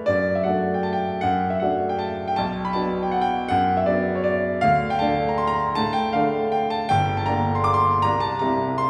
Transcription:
Already playing: A2 G3 B4 C#5 D5
0.06 F#2 D5
0.35 E5
0.44 F#3 A3 D4 F#5
0.74 G5
0.83 A5
0.93 G5
1.21 F#2 F#5
1.50 E5
1.60 F#3 A3 D4 F#5
1.89 G5
1.99 A5
2.28 G5
2.36 B1 A5
2.65 B5
2.73 F#3 B3 D4 A5
3.03 G5
3.11 F#5
3.21 G5
3.48 F#2 F#5
3.77 E5
3.86 F#3 B3 D4 D5
4.15 C#5
4.24 D5
4.61 D2 F5
4.90 G5
4.99 D3 A3 D4 A5
5.29 A#5
5.38 C6
5.47 A#5
5.75 A2 A5
5.93 G5
6.13 D3 A3 D4 F5
6.52 G5
6.70 A5
6.89 G1 G5
7.17 A5
7.26 D3 A#3 D4 A#5
7.55 C6
7.64 D6
7.74 C6
8.02 C2 A#5
8.20 A5
8.39 C3 G3 E4 A#5
8.78 C6

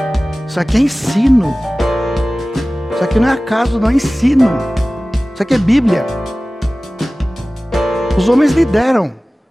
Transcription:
Already playing: D#3 D#4 G4 D5 F5 G5
0.14 D#2, kick, closed hi-hat
0.33 closed hi-hat
0.52 closed hi-hat
0.68 kick, closed hi-hat
0.89 closed hi-hat, high conga
1.06 F5 A#5, snare, clap, closed hi-hat
1.25 kick, closed hi-hat, high conga
1.43 A1 D#5 A5, open hi-hat, low conga
1.62 D5 G5, closed hi-hat
1.79 A#1 A#3 F4 A4 C5 D5, kick, closed hi-hat, muted conga, low conga
2.00 muted conga, high conga
2.17 kick, closed hi-hat
2.38 snare, closed hi-hat
2.54 D2, snare, clap, closed hi-hat, muted conga, high conga
2.74 muted conga
2.90 A#3 F4 A4 C5 D5, open hi-hat, high conga, low conga
3.11 A#1, kick, closed hi-hat
3.29 closed hi-hat
3.48 closed hi-hat, muted conga
3.64 kick, closed hi-hat
3.85 kick, closed hi-hat, high conga
4.02 D2, snare, clap, closed hi-hat
4.22 closed hi-hat, high conga
4.39 A1 G3 F4 G4 C5 E5, closed hi-hat, low conga
4.46 A3
4.60 closed hi-hat
4.77 kick, closed hi-hat, muted conga, low conga
4.97 muted conga, high conga
5.14 kick, closed hi-hat
5.36 closed hi-hat
5.51 A#1, snare, clap, closed hi-hat, muted conga, high conga
5.71 muted conga
5.87 A3 F4 G4 C5 D5, closed hi-hat, high conga, low conga
6.08 A1, closed hi-hat
6.26 closed hi-hat, muted conga
6.62 kick, closed hi-hat
6.83 closed hi-hat, high conga
6.99 snare, clap, closed hi-hat, muted conga
7.20 kick, high conga
7.36 A1, closed hi-hat, low conga
7.56 closed hi-hat
7.72 A#1 A#3 F4 A4 C5 D5, kick, closed hi-hat, muted conga, low conga
7.94 closed hi-hat, muted conga, high conga
8.11 kick, closed hi-hat
8.32 snare, closed hi-hat
8.48 D2, snare, clap, closed hi-hat, high conga
8.68 closed hi-hat, muted conga

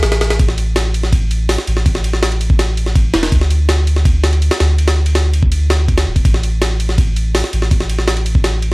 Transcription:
0.03 A1, snare, ride
0.12 snare, ride
0.21 snare, ride
0.30 snare, ride
0.39 A1, kick, ride
0.48 snare
0.58 ride
0.76 snare, ride
0.94 ride
1.03 snare
1.13 kick, ride
1.31 ride
1.49 snare, open hi-hat
1.58 snare
1.67 A1, ride
1.77 snare
1.86 kick, ride
1.95 snare
2.04 ride
2.13 snare
2.23 snare, ride
2.32 ride
2.41 ride
2.50 kick
2.59 snare, ride
2.77 ride
2.86 snare
2.96 kick, ride
3.14 E1, snare, ride
3.23 snare, ride
3.32 D2, kick, ride
3.41 snare
3.50 ride
3.69 snare, ride
3.87 ride
3.96 snare
4.05 kick, ride
4.24 snare, ride
4.33 ride
4.42 ride
4.51 snare, ride
4.60 D2, snare, ride
4.79 ride
4.88 snare, ride
5.06 ride
5.15 snare, ride
5.34 ride
5.43 kick
5.52 ride
5.70 snare, ride
5.88 kick, ride
5.98 snare, ride
6.07 D1
6.16 kick, ride
6.25 A1, kick, ride
6.34 snare
6.43 ride
6.62 snare, ride
6.80 ride
6.89 snare
6.98 kick, ride
7.16 ride
7.35 snare, open hi-hat
7.44 snare
7.53 A1, ride
7.62 snare
7.71 kick, ride
7.80 snare
7.89 ride
7.99 snare
8.08 snare, ride
8.17 ride
8.26 ride
8.35 kick
8.44 snare, ride
8.62 ride

